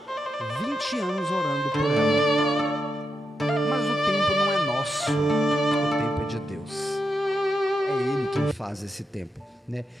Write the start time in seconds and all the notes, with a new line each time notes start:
0.08 C5
0.17 D5
0.26 C5
0.34 D5
0.41 C5
0.49 D5
0.56 C5
0.64 D5
0.72 C5
0.81 D5
0.85 C5
0.93 D5
1.03 C5
1.09 D5
1.18 C5
1.72 D3 D5
1.96 A3
2.17 D4
2.38 F4
2.59 A4
3.40 D3 D5
3.49 F5
3.57 D5
5.01 F5
5.07 D3 D5
5.30 A3
5.51 D4
5.71 F4
5.91 A4
6.70 G4
8.36 D3 D5